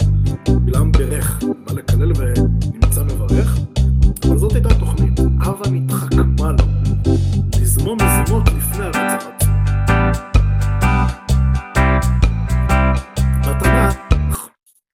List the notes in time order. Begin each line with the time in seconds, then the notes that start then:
0.00 G1, closed hi-hat
0.26 G2 D3, closed hi-hat
0.46 B1 B3 D4 G4, closed hi-hat
0.74 A1 G2 D3, closed hi-hat
0.94 kick, cross-stick, closed hi-hat
1.21 G2 D3, closed hi-hat
1.41 B3 D4 G4, closed hi-hat
1.68 G2 D3, closed hi-hat
1.88 G1, closed hi-hat
2.15 G2 D3, closed hi-hat
2.36 A1 B3 D4 G4, closed hi-hat
2.62 G2 D3, closed hi-hat
2.82 G1, kick, cross-stick, closed hi-hat
3.09 G2 D3, closed hi-hat
3.29 B1 B3 D4 G4, open hi-hat
3.56 G2 D3, closed hi-hat
3.76 C2, closed hi-hat
4.02 C3 G3, kick, closed hi-hat
4.22 C2 C4 E4 G4, closed hi-hat
4.50 B1, closed hi-hat
4.70 A1, kick, cross-stick, closed hi-hat
4.97 B1 C3 G3, closed hi-hat
5.17 C2 C4 E4 G4, closed hi-hat
5.44 C3 G3, closed hi-hat
5.64 C3, closed hi-hat
5.91 C3 G3, closed hi-hat
6.11 C2 C4 E4 G4, closed hi-hat
6.38 C3 G3, closed hi-hat
6.58 G1, kick, cross-stick, closed hi-hat
6.85 C3 G3, closed hi-hat
7.05 F#1 C4 E4 G4, open hi-hat
7.33 C3 G3, closed hi-hat
7.53 G1, closed hi-hat, cabasa
7.79 G2 D3, closed hi-hat
7.99 B1 G3 B3 D4 G4, closed hi-hat, cabasa
8.26 A1, closed hi-hat, cabasa
8.46 kick, cross-stick, closed hi-hat
8.73 closed hi-hat, cabasa
8.93 G3 B3 D4 G4, closed hi-hat, cabasa
9.20 closed hi-hat
9.40 G1, closed hi-hat, cabasa
9.67 closed hi-hat
9.87 A1 G3 B3 D4 G4, closed hi-hat, cabasa
10.14 closed hi-hat, cabasa
10.34 G1, kick, cross-stick, closed hi-hat
10.61 closed hi-hat, cabasa
10.81 B1 G3 B3 D4 G4, open hi-hat, cabasa
11.09 muted clean electric guitar stroke, closed hi-hat
11.29 C2, closed hi-hat, cabasa
11.55 closed hi-hat
11.75 C2 G3 C4 E4 G4, closed hi-hat, cabasa
12.02 B1, closed hi-hat, cabasa
12.22 A1, kick, cross-stick, closed hi-hat
12.50 B1, closed hi-hat, cabasa
12.69 C2 G3 C4 E4 G4, closed hi-hat, cabasa
12.97 closed hi-hat
13.17 C2, closed hi-hat, cabasa
13.43 closed hi-hat
13.63 B1 G3 C4 E4 G4, closed hi-hat, cabasa
13.90 closed hi-hat, cabasa
14.11 D2, kick, cross-stick, closed hi-hat